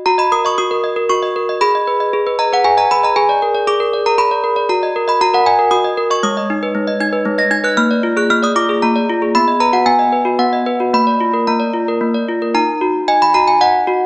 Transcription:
\new Staff \with { instrumentName = "Handbells" } { \time 3/4 \key ees \minor \tempo 4 = 116 << { bes''16 ces'''16 ees'''16 des'''16 ees'''4 des'''4 | ces'''4. bes''16 ges''16 aes''16 bes''16 ces'''16 bes''16 | aes''4 d'''8. bes''16 ces'''4 | bes''8. ces'''16 bes''16 ges''16 aes''8 ees'''8. des'''16 |
ees'''4. aes'''8. bes'''16 aes'''16 ges'''16 | f'''8. ges'''16 f'''16 ees'''16 d'''8 bes''8 r8 | b''8 bes''16 fis''16 aes''4 fis''4 | ces'''4 bes''4 r4 |
bes''4 aes''16 ces'''16 bes''16 aes''16 ges''4 | } \\ { ges'16 ees''16 bes'16 ees''16 ges'16 bes'16 ees''16 bes'16 ges'16 ees''16 bes'16 ees''16 | aes'16 ees''16 ces''16 ees''16 aes'16 ces''16 ees''16 ces''16 aes'16 ees''16 ces''16 ees''16 | aes'16 d''16 bes'16 d''16 aes'16 bes'16 d''16 bes'16 aes'16 d''16 bes'16 d''16 | ges'16 ees''16 bes'16 ees''16 ges'16 bes'16 ees''16 bes'16 ges'16 ees''16 bes'16 ees''16 |
aes16 ees''16 ees'16 ces''16 aes16 ees''16 ees'16 ces''16 aes16 ees''16 ees'16 ces''16 | bes16 d''16 f'16 aes'16 bes16 d''16 f'16 aes'16 bes16 d''16 f'16 aes'16 | b16 dis''16 b'16 fis'16 b16 dis''16 b'16 fis'16 b16 dis''16 b'16 fis'16 | bes16 d''16 f'16 bes'16 bes16 d''16 f'16 bes'16 bes16 d''16 f'16 bes'16 |
ees'8 ges'8 ees''8 ges'8 ees''8 ges'8 | } >> }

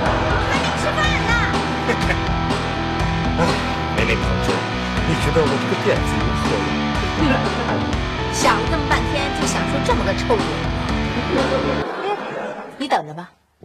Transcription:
<<
  \new Staff \with { instrumentName = "Transistor combo organ" } { \time 4/4 \key e \minor \tempo 4 = 122 <g' b' e''>1~ | <g' b' e''>1 | <fis' b' dis''>1 | <fis' a' d''>1 |
r1 | r1 | }
  \new Staff \with { instrumentName = "Transistor combo organ" } { \time 4/4 \key e \minor r1 | r1 | r1 | r1 |
r8 a'8 a'4. g'8 <g e'>4 | r1 | }
  \new Staff \with { instrumentName = "Distorted electric guitar" } { \clef bass \time 4/4 \key e \minor <e, b, e>8 <e, b, e>8 <e, b, e>8 <e, b, e>8 <e, b, e>8 <e, b, e>8 <e, b, e>8 <e, b, e>8 | <e, b, e>8 <e, b, e>8 <e, b, e>8 <e, b, e>8 <e, b, e>8 <e, b, e>8 <e, b, e>8 <e, b, e>8 | <b, fis b>8 <b, fis b>8 <b, fis b>8 <b, fis b>8 <b, fis b>8 <b, fis b>8 <b, fis b>8 <b, fis b>8 | <d a d'>8 <d a d'>8 <d a d'>8 <d a d'>8 <d a d'>8 <d a d'>8 <d a d'>8 <d a d'>8 |
<e, b, e>4 <e, b, e>8 <e, b, e>8 <e, b, e>4 <e, b, e>8 <e, b, e>8 | <e, b, e>4 <e, b, e>8 <e, b, e>8 <d a d'>4 <d a d'>8 <d a d'>8 | }
  \new Staff \with { instrumentName = "Fingered electric bass" } { \clef bass \time 4/4 \key e \minor e,,4 dis,8 e,,8 dis,8 dis,8 dis,4 | e,,4 e,,8 e,,8 e,,8 e,8 e,,8 dis,8 | b,,4 a,8 b,,8 a,8 a,,8 a,4 | d,4 d,8 d,8 d,8 d8 d,8 b,8 |
e,,8 b,,8 e,,8 d,8 e,,8 e,,8 e,,8 e,,8 | e,,8 b,,8 e,,8 d,8 d,8 d,8 d,8 d,8 | }
  \new DrumStaff \with { instrumentName = "Drums" } \drummode { \time 4/4 <cymc bd>8 bd8 <cymc sn>4 <cymc bd>16 sn16 bd8 <cymc sn>4 | <cymc bd>8 bd8 <cymc sn>4 <cymc bd>8 bd8 <cymc sn>4 | <cymc bd>8 bd8 <cymc sn>4 <cymc bd>16 sn16 bd8 <cymc sn>8 sn8 | <cymc bd>8 bd8 <cymc sn>4 <cymc bd>8 bd8 sn8 toml16 tomfh16 |
<cymc bd>4 <cymc sn>8 bd8 <cymc bd>4 <cymc sn>4 | <cymc bd>4 <cymc sn>8 bd8 <cymc bd>4 <cymc sn>4 | }
>>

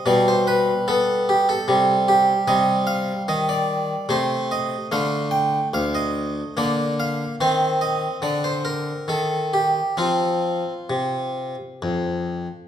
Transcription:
<<
  \new Staff \with { instrumentName = "Harpsichord" } { \time 3/4 \key c \dorian \tempo 4 = 73 d''16 c''16 b'8 a'8 g'16 a'8. g'8 | ees''8 f''8 ees''16 d''8. c''8 ees''8 | f''8 g''8 f''16 ees''8. d''8 f''8 | c''8 ees''8 d''16 c''16 bes'8 a'8 g'8 |
f'2 r4 | }
  \new Staff \with { instrumentName = "Harpsichord" } { \clef bass \time 3/4 \key c \dorian << { g2 g4 | g2 a4 | a2 bes4 | c'2. |
r2. | } \\ { b,4 b4 c4 | c4 ees4 c4 | d4 d,4 d4 | ees4 d4 ees4 |
<f c'>4 c4 f,4 | } >> }
>>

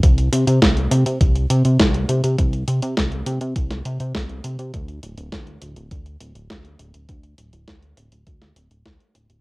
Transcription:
<<
  \new Staff \with { instrumentName = "Analog synth bass" } { \clef bass \time 4/4 \key c \major \tempo 4 = 102 c,8 c16 c16 c,8 c16 c16 c,8 c16 c16 c,8 c16 c16 | c,8 c16 c16 c,8 c16 c16 c,8 c16 c16 c,8 c16 c16 | d,8 d,,16 d,,16 d,8 d,,16 d,,16 d,8 d,,16 d,,16 d,8 d,,16 d,,16 | d,8 d,,16 d,,16 d,8 d,,16 d,,16 d,8 d,,16 d,,16 d,16 r16 d,,16 d,,16 | }
  \new DrumStaff \with { instrumentName = "Drums" } \drummode { \time 4/4 <hh bd>16 hh16 hh16 hh16 <hh bd sn>16 hh16 hh16 hh16 <hh bd>16 hh16 hh16 hh16 <hh bd sn>16 hh16 hh16 hh16 | <hh bd>16 hh16 hh16 hh16 <hh bd sn>16 hh16 hh16 hh16 <hh bd>16 <hh sn>16 hh16 hh16 <hh bd sn>16 hh16 hh16 hh16 | <hh bd>16 hh16 hh16 hh16 <hh bd sn>16 hh16 hh16 hh16 <hh bd>16 hh16 hh16 hh16 <hh bd sn>16 hh16 hh16 hh16 | <hh bd>16 hh16 hh16 hh16 <hh bd sn>16 hh16 hh16 hh16 <hh bd>16 <hh sn>16 hh16 hh16 <hh bd sn>16 hh16 hh16 hh16 | }
>>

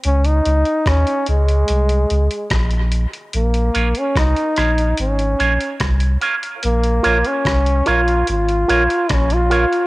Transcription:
<<
  \new Staff \with { instrumentName = "Clean electric guitar" } { \time 4/4 \key bes \minor \tempo 4 = 73 r1 | r8 <f' bes' des''>8 r8 <f' bes' des''>8 r8 <f' bes' des''>8 r8 <f' bes' des''>8 | r8 <f' bes' des''>8 r8 <f' bes' des''>8 r8 <f' bes' des''>8 r8 <f' bes' des''>8 | }
  \new Staff \with { instrumentName = "Trombone" } { \time 4/4 \key bes \minor des'16 ees'8. des'8 aes4. r4 | bes8. des'16 ees'4 des'4 r4 | bes8. des'8. f'8 f'4 des'16 f'8. | }
  \new Staff \with { instrumentName = "Sub bass" } { \clef bass \time 4/4 \key bes \minor des,8 des,16 r16 ees,16 r16 des,8 c,8 des,16 r16 bes,,8. r16 | bes,,8 bes,,16 r16 c,16 r16 bes,,8 aes,,8 bes,,16 r16 c,8 r8 | bes,,8 bes,,16 r16 c,8 bes,,8 aes,,8 bes,,16 r16 bes,,8. r16 | }
  \new DrumStaff \with { instrumentName = "Drums" } \drummode { \time 4/4 hh16 hh16 hh16 hh16 <hh bd ss>16 hh16 hh16 hh16 hh16 hh16 hh16 hh16 <hh bd ss>16 hh16 hh16 hh16 | hh16 hh16 hh16 hh16 <hh bd ss>16 hh16 <hh ss>16 hh16 hh16 hh16 hh16 hh16 <hh bd ss>16 hh16 hh16 hh16 | hh16 hh16 hh16 hh16 <hh bd ss>16 hh16 hh16 hh16 hh16 hh16 hh16 hh16 <hh bd ss>16 hh16 hh16 hh16 | }
>>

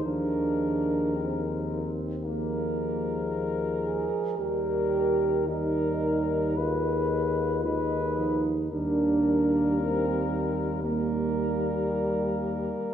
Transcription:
<<
  \new Staff \with { instrumentName = "Cornet" } { \time 4/4 \key ees \major \tempo 4 = 56 bes'4.~ bes'16 r16 bes'2 | bes'4 bes'4 ces''4 ces''8. r16 | bes'2 bes'2 | }
  \new Staff \with { instrumentName = "French horn section" } { \time 4/4 \key ees \major d'4 c'4 bes4 r8 aes'8 | g'4 ees'4 f'4 ees'4 | d'4 c'4 bes4 r4 | }
  \new Staff \with { instrumentName = "Euphonium" } { \clef bass \time 4/4 \key ees \major aes4.~ aes16 r16 aes2 | g4 g4 aes4 aes8. r16 | bes2 bes2 | }
  \new Staff \with { instrumentName = "Trombone" } { \clef bass \time 4/4 \key ees \major f4.~ f16 r16 f2 | ees4 ees4 ees4 ees8 f8 | g2 g2 | }
  \new Staff \with { instrumentName = "Tuba" } { \clef bass \time 4/4 \key ees \major ees,2.~ ees,8. r16 | ees,1 | ees,2.~ ees,8. r16 | }
>>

